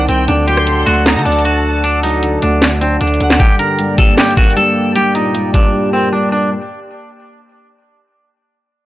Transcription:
Already playing: grand piano D#3 G3 C4 D#4, analog synth pad G3 C4 G5
0.08 808-style bass C2, clean electric guitar C4, violin section G5, closed hi-hat
0.28 808-style bass D2, grand piano D3, clean electric guitar D4, analog synth pad A4 D5 F#5 A5, closed hi-hat
0.47 grand piano F#3, clean electric guitar G4, violin section C6, closed hi-hat
0.57 cross-stick
0.67 grand piano D3, closed hi-hat
0.86 808-style bass D2, grand piano A3, clean electric guitar F#4, closed hi-hat
1.06 grand piano D3, clean electric guitar D#4, violin section A#5, snare, clap, closed hi-hat
1.13 808-style bass D3, closed hi-hat
1.19 closed hi-hat
1.25 808-style bass D2, grand piano D4, clean electric guitar D4, violin section A5, closed hi-hat
1.32 closed hi-hat
1.39 closed hi-hat
1.45 clean electric guitar F#4, closed hi-hat
1.84 clean electric guitar D4, closed hi-hat
2.03 grand piano F#3, clean electric guitar D#4, open hi-hat
2.23 grand piano D3, closed hi-hat
2.42 808-style bass D2, grand piano A3, clean electric guitar D4, closed hi-hat
2.62 grand piano D3, snare, clap, closed hi-hat
2.81 clean electric guitar C4, grand piano D4, closed hi-hat
3.01 808-style bass D2, grand piano D3, clean electric guitar D4, closed hi-hat
3.07 closed hi-hat
3.14 closed hi-hat
3.20 808-style bass D2, violin section F#5, closed hi-hat
3.30 snare, clap
3.40 grand piano G2, analog synth pad A#3 G4 D5 G5, clean electric guitar G4, kick, closed hi-hat
3.59 grand piano D3, clean electric guitar A#4, closed hi-hat
3.79 grand piano G2, closed hi-hat
3.98 grand piano G3, clean electric guitar A4, kick, closed hi-hat
4.18 grand piano G2, clean electric guitar G4, snare, clap, closed hi-hat
4.24 closed hi-hat
4.31 closed hi-hat
4.37 grand piano A#3, clean electric guitar F#4, kick, closed hi-hat
4.44 closed hi-hat
4.50 closed hi-hat
4.57 grand piano G2, clean electric guitar A4, closed hi-hat
4.96 grand piano G2, clean electric guitar G4, closed hi-hat
5.15 grand piano A#2, clean electric guitar D#4, closed hi-hat
5.35 grand piano G2, closed hi-hat
5.54 grand piano G3, clean electric guitar D4, kick, closed hi-hat
5.73 grand piano G2
5.93 grand piano A#3, clean electric guitar C4
6.13 grand piano G2, clean electric guitar D4
6.32 clean electric guitar D4

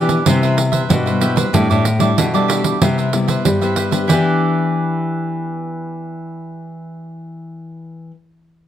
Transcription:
Already playing: nylon-string guitar B2 E3 B3 D4 G4, cavaquinho E4 G4 B4 D5
0.09 pandeiro
0.26 nylon-string guitar C3 G3 B3 E4, cavaquinho G4 B4 C5 E5, pandeiro
0.43 cavaquinho B4 C5 E5, pandeiro
0.57 muted cavaquinho stroke, pandeiro
0.72 cavaquinho B4 C5 E5, pandeiro
0.89 nylon-string guitar G2 B2 G3 B3 E4, pandeiro
1.06 cavaquinho B4 C5 E5, pandeiro
1.21 nylon-string guitar G3 B3 E4, cavaquinho G4 B4 C5 E5, pandeiro
1.36 cavaquinho B4 C5 E5, pandeiro
1.53 nylon-string guitar A2 G3 D4 E4, cavaquinho G4 A4 D5 E5, pandeiro
1.70 nylon-string guitar A2, cavaquinho A4 D5 E5, pandeiro
1.85 muted cavaquinho stroke, pandeiro
1.99 nylon-string guitar G3 D4 E4, cavaquinho A4 D5 E5, pandeiro
2.17 nylon-string guitar B2 E3, cavaquinho G4 A4 D5 E5, pandeiro
2.34 nylon-string guitar G3 D4 E4, cavaquinho A4 D5 E5, pandeiro
2.48 cavaquinho G4 A4 D5 E5, pandeiro
2.64 pandeiro
2.81 nylon-string guitar C3 G3 B3 E4, cavaquinho G4 B4 C5 E5, pandeiro
2.98 cavaquinho B4 C5 E5, pandeiro
3.13 nylon-string guitar G3 B3 E4, muted cavaquinho stroke, pandeiro
3.28 cavaquinho B4 C5 E5, pandeiro
3.45 nylon-string guitar G2 G3, pandeiro
3.61 nylon-string guitar G3 B3 E4, cavaquinho B4 C5 E5, pandeiro
3.76 cavaquinho G4 B4 C5 E5, pandeiro
3.91 nylon-string guitar B3 D4 G4, cavaquinho B4 C5 E5, pandeiro
4.07 nylon-string guitar E3 B3, cavaquinho E4 G4 B4 D5, pandeiro
4.12 nylon-string guitar D4 G4

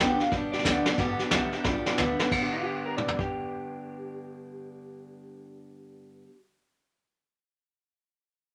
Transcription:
0.00 upright bass B1, steel-string acoustic guitar G2 D3 G3 B3 D4 G4, clean electric guitar G5
0.20 steel-string acoustic guitar G3 B3 D4 G4, clean electric guitar F5, snare
0.31 upright bass C2, steel-string acoustic guitar G3 B3 D4, clean electric guitar D5, kick, snare
0.36 steel-string acoustic guitar G4
0.52 upright bass E2, steel-string acoustic guitar B3 D4 G4, clean electric guitar D5, snare
0.57 steel-string acoustic guitar G3, snare
0.64 upright bass D2, steel-string acoustic guitar G2 D3 G3 B3 D4 G4, kick, snare, hi-hat pedal
0.85 steel-string acoustic guitar B3 D4 G4, muted upright bass stroke, snare
0.89 steel-string acoustic guitar G3
0.98 upright bass G1, steel-string acoustic guitar G2 D3 G3 B3 D4 G4, kick, snare
1.19 steel-string acoustic guitar B3 D4 G4, muted upright bass stroke, snare
1.23 steel-string acoustic guitar G3
1.30 upright bass B1, steel-string acoustic guitar G2 D3 G3 B3, clean electric guitar G4 E5, kick, snare, hi-hat pedal
1.35 steel-string acoustic guitar D4 G4
1.52 steel-string acoustic guitar B3 D4 G4, clean electric guitar G4 E5, snare
1.57 steel-string acoustic guitar G3
1.64 upright bass B1, steel-string acoustic guitar G3 B3 D4, clean electric guitar F4 D5, kick, snare
1.68 steel-string acoustic guitar G4
1.86 steel-string acoustic guitar G3 B3 D4 G4, clean electric guitar F4 D5, snare
1.98 upright bass D2, steel-string acoustic guitar G2 D3 G3 B3 D4 G4, clean electric guitar B4, kick, snare, hi-hat pedal
2.19 steel-string acoustic guitar G3 B3 D4 G4, muted upright bass stroke, snare
2.27 steel-string acoustic guitar G2 D3
2.31 steel-string acoustic guitar G3, kick, crash
2.37 steel-string acoustic guitar B3 D4
2.42 steel-string acoustic guitar G4
2.52 clean electric guitar F4
2.64 clean electric guitar G4
2.86 clean electric guitar A#4
2.97 clean electric guitar D5, mid tom
3.08 floor tom
3.19 clean electric guitar G4, kick

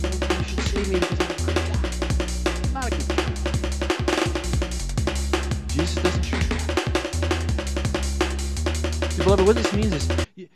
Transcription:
Already playing: sub bass C#2
0.04 snare
0.12 open hi-hat
0.22 snare
0.30 snare, open hi-hat
0.40 kick
0.48 open hi-hat
0.58 snare
0.66 kick, open hi-hat
0.76 snare
0.84 open hi-hat
0.94 snare
1.02 snare, open hi-hat
1.12 kick
1.20 snare, open hi-hat
1.30 snare
1.38 sub bass E2, open hi-hat
1.48 snare
1.56 snare, open hi-hat
1.66 closed hi-hat
1.74 sub bass B1, kick, open hi-hat
1.84 snare
1.92 open hi-hat
2.02 snare
2.10 sub bass B1, kick, open hi-hat
2.20 snare
2.28 open hi-hat
2.46 snare, open hi-hat
2.56 closed hi-hat
2.64 kick, open hi-hat
2.82 sub bass C#2, open hi-hat
2.92 snare
3.00 open hi-hat
3.10 snare
3.18 snare, open hi-hat
3.28 kick
3.36 open hi-hat
3.46 snare
3.54 kick, open hi-hat
3.64 snare
3.72 open hi-hat
3.82 snare
3.90 snare, open hi-hat
4.00 kick
4.08 snare, open hi-hat
4.13 snare, open hi-hat
4.18 snare, open hi-hat
4.22 snare, open hi-hat
4.26 kick, open hi-hat
4.35 snare
4.44 sub bass B1, open hi-hat
4.53 kick, open hi-hat
4.62 snare
4.71 open hi-hat
4.80 sub bass F#1, open hi-hat
4.89 closed hi-hat
4.97 sub bass C#2, kick, open hi-hat
5.07 snare
5.15 open hi-hat
5.33 snare, open hi-hat
5.43 closed hi-hat
5.51 kick, open hi-hat
5.69 sub bass D#2, open hi-hat
5.79 snare
5.87 open hi-hat
5.97 snare
6.05 snare, open hi-hat
6.15 kick
6.23 open hi-hat
6.33 snare
6.41 kick, open hi-hat
6.51 snare
6.59 open hi-hat
6.69 snare
6.77 snare, open hi-hat
6.87 kick
6.95 snare, open hi-hat
7.05 snare
7.13 sub bass E2, open hi-hat
7.23 snare
7.31 snare, open hi-hat
7.41 closed hi-hat
7.49 sub bass C#2, kick, open hi-hat
7.59 snare
7.67 open hi-hat
7.77 snare
7.85 sub bass C#2, kick, open hi-hat
7.94 snare
8.03 open hi-hat
8.21 snare, open hi-hat
8.30 closed hi-hat
8.39 open hi-hat
8.57 sub bass D#2, open hi-hat
8.66 snare
8.75 open hi-hat
8.84 snare
8.93 open hi-hat
9.02 snare
9.11 open hi-hat
9.20 snare
9.29 kick, open hi-hat
9.38 snare
9.46 open hi-hat
9.56 snare
9.65 snare, open hi-hat
9.74 kick
9.82 kick, open hi-hat
9.92 snare
10.00 sub bass E2, open hi-hat
10.10 snare
10.18 snare, open hi-hat

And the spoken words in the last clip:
know, you should save me because I'm a good guy. I'm not a good guy. Jesus doesn't shrink back. See, beloved, what this means is you,